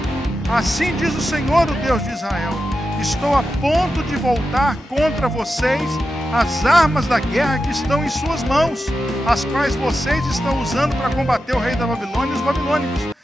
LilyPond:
<<
  \new Staff \with { instrumentName = "Lead electric guitar" } { \time 4/4 \key des \lydian \tempo 4 = 146 r1 | \key c \minor ees''8 f''4 bes''8 c'''8 aes''4 g''8 | r1 | ees''8 f''4 bes''8 c'''8 g''4 aes''8 |
r2 aes''4 g''8 aes''8 | f''8 c''8 g'2. | r8 c'''8 bes''4 f''8 f''8 c''8 r8 | ees''8 f''8 g''8 c'''8 c'''4 r4 | }
  \new Staff \with { instrumentName = "Distorted electric guitar" } { \clef bass \time 4/4 \key des \lydian <f, c f>8 <c, g,>8 <fis, des fis>8 <des, aes, des>8 <c, g, c>4 <des, aes, des>4 | \key c \minor <c, g, c>8 <c, g,>8 r8 <g, d g>4 <aes, ees aes>4 <bes, f bes>8 | <des, aes, des>8 <c, g,>8 <f, c f>8 <ees, bes, ees>8 <c, g,>8 <g, d g>8 <c, g,>8 r8 | <aes, ees aes>8 <aes, ees>8 r8 <ees bes ees'>4 <ees bes ees'>4 <f c' f'>8 |
<aes, ees aes>8 <aes, ees>8 <c g c'>8 <bes, f bes>8 <aes, ees>8 <ees bes ees'>8 <aes, ees>8 r8 | <f, c f>8 <f, c>8 r8 <c g c'>4 <des aes des'>4 <ees bes ees'>8 | <fis, des fis>8 <f, c>8 <bes, f bes>8 <aes, ees aes>8 <f, c>8 <c g c'>8 <f, c>8 r8 | <bes, f bes>8 <bes, f>8 r8 <f c' f'>4 <f c' f'>4 <aes ees' aes'>8 | }
  \new Staff \with { instrumentName = "Distorted electric guitar" } { \clef bass \time 4/4 \key des \lydian <f, c f>8 <c, g,>8 <fis, des fis>8 <des, aes, des>8 <c, g, c>4 <des, aes, des>4 | \key c \minor <c, g, c>8 <c, g,>8 r8 <g, d g>4 <aes, ees aes>4 <bes, f bes>8 | <des, aes, des>8 <c, g,>8 <f, c f>8 <ees, bes, ees>8 <c, g,>8 <g, d g>8 <c, g,>8 r8 | <aes, ees aes>8 <aes, ees>8 r8 <ees bes ees'>4 <ees bes ees'>4 <f c' f'>8 |
<aes, ees aes>8 <aes, ees>8 <c g c'>8 <bes, f bes>8 <aes, ees>8 <ees bes ees'>8 <aes, ees>8 r8 | <f, c f>8 <f, c>8 r8 <c g c'>4 <des aes des'>4 <ees bes ees'>8 | <fis, des fis>8 <f, c>8 <bes, f bes>8 <aes, ees aes>8 <f, c>8 <c g c'>8 <f, c>8 r8 | <bes, f bes>8 <bes, f>8 r8 <f c' f'>4 <f c' f'>4 <aes ees' aes'>8 | }
  \new Staff \with { instrumentName = "Overdriven electric guitar" } { \clef bass \time 4/4 \key des \lydian <f, c f>8 <c, g,>8 <fis, des fis>8 <des, aes, des>8 <c, g, c>4 <des, aes, des>4 | \key c \minor <c, g, c>8 <c, g,>8 r8 <g, d g>4 <aes, ees aes>4 <bes, f bes>8 | <des, aes, des>8 <c, g,>8 <f, c f>8 <ees, bes, ees>8 <c, g,>8 <g, d g>8 <c, g,>8 r8 | <aes, ees aes>8 <aes, ees>8 r8 <ees bes ees'>4 <ees bes ees'>4 <f c' f'>8 |
<aes, ees aes>8 <aes, ees>8 <c g c'>8 <bes, f bes>8 <aes, ees>8 <ees bes ees'>8 <aes, ees>8 r8 | <f, c f>8 <f, c>8 r8 <c g c'>4 <des aes des'>4 <ees bes ees'>8 | <fis, des fis>8 <f, c>8 <bes, f bes>8 <aes, ees aes>8 <f, c>8 <c g c'>8 <f, c>8 r8 | <bes, f bes>8 <bes, f>8 r8 <f c' f'>4 <f c' f'>4 <aes ees' aes'>8 | }
  \new Staff \with { instrumentName = "Fingered electric bass" } { \clef bass \time 4/4 \key des \lydian f,,8 c,,8 fis,,8 des,,8 c,,4 des,,4 | \key c \minor c,,8 c,,8 r8 g,,4 aes,,4 bes,,8 | des,,8 c,,8 f,,8 ees,,8 c,,8 g,,8 c,,8 r8 | aes,,8 aes,,8 r8 ees,4 ees,4 f,8 |
aes,,8 aes,,8 c,8 bes,,8 aes,,8 ees,8 aes,,8 r8 | f,,8 f,,8 r8 c,4 des,4 ees,8 | fis,,8 f,,8 bes,,8 aes,,8 f,,8 c,8 f,,8 r8 | bes,,8 bes,,8 r8 f,4 f,4 aes,8 | }
  \new DrumStaff \with { instrumentName = "Drums" } \drummode { \time 4/4 <cymc bd>8 bd8 <cymc bd>8 bd8 tommh8 sn16 sn16 sn8 bd16 bd16 | <cymc bd>8 bd8 cymc8 bd8 <cymc sn>8 bd8 cymc8 <cymc bd>8 | <cymc bd>8 bd8 <cymc bd>8 bd8 <cymc sn>8 bd8 <cymc bd>4 | <cymc bd>8 bd8 cymc8 bd8 <cymc sn>8 bd8 cymc8 <cymc bd>8 |
<cymc bd>8 bd8 <cymc bd>8 bd8 <cymc sn>8 bd8 <cymc bd>8 sn16 tomfh16 | <cymc bd>8 bd8 cymc8 bd8 <cymc sn>8 bd8 cymc8 bd8 | <cymc bd>8 bd8 <cymc bd>8 bd8 <cymc sn>8 bd8 <cymc bd>4 | <cymc bd>8 bd8 cymc8 bd8 <cymc sn>8 bd8 cymc8 bd8 | }
>>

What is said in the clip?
Assim diz o Senhor, o Deus de Israel: Estou a ponto de voltar contra vocês as armas da guerra que estão em suas mãos, as quais vocês estão usando para combater o rei da Babilônia e os babilônicos,